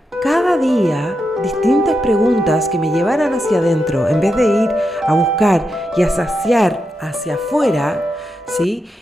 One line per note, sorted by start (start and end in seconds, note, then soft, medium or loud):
0.12 0.26 B4 medium
0.12 0.33 B4 medium
0.27 0.48 B4 soft
0.31 0.47 A4 medium
0.31 1.18 A4 soft
0.48 0.65 B4 medium
0.48 0.85 B4 medium
0.66 0.85 D5 medium
0.66 0.77 D5 soft
0.77 3.23 D5 soft
0.84 1.01 B4 medium
0.84 1.88 B4 medium
1.02 1.21 B4 medium
1.19 3.44 A4 soft
1.19 1.38 A4 medium
1.36 1.53 G4 medium
1.53 2.25 G4 medium
1.53 1.89 G4 medium
1.88 2.25 B4 medium
1.88 2.94 B4 medium
2.24 2.76 G4 medium
2.24 5.39 G4 medium
2.91 3.08 B4 medium
2.91 3.25 B4 medium
3.09 3.23 D5 medium
3.23 3.42 B4 medium
3.23 3.62 B4 medium
3.23 3.27 D5 medium
3.43 3.60 A4 medium
3.43 6.37 A4 medium
3.61 3.77 B4 medium
3.61 6.34 B4 medium
3.77 3.96 B4 medium
3.94 4.14 D5 medium
4.12 4.24 E5 medium
4.12 4.32 E5 medium
4.25 4.31 G5 medium
4.30 4.68 E5 medium
4.30 5.72 E5 medium
4.66 5.02 D5 medium
5.02 7.09 G5 medium
5.02 5.52 G5 medium
5.71 5.89 E5 medium
5.71 6.44 E5 medium
5.90 6.10 D5 medium
5.90 6.00 D5 medium
6.01 6.06 D5 soft
6.06 6.14 D5 medium
6.06 6.25 E5 medium
6.15 6.20 D5 soft
6.21 6.29 D5 medium
6.25 7.14 D5 soft
6.25 6.46 G5 medium
6.45 7.63 E5 medium
6.45 6.79 E5 medium
7.12 7.31 D5 medium
7.12 7.78 D5 medium
7.30 7.50 B4 medium
7.30 8.47 B4 medium
7.49 7.63 D5 medium
7.62 8.64 E5 medium
7.62 7.68 G5 medium
7.66 7.74 E5 medium
7.74 7.85 E5 soft
7.79 8.64 D5 medium
7.83 8.16 D5 medium
8.48 8.64 B4 medium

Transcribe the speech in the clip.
Cada día distintas preguntas que me llevaran hacia adentro, en vez de ir a buscar y a saciar hacia afuera, ¿sí?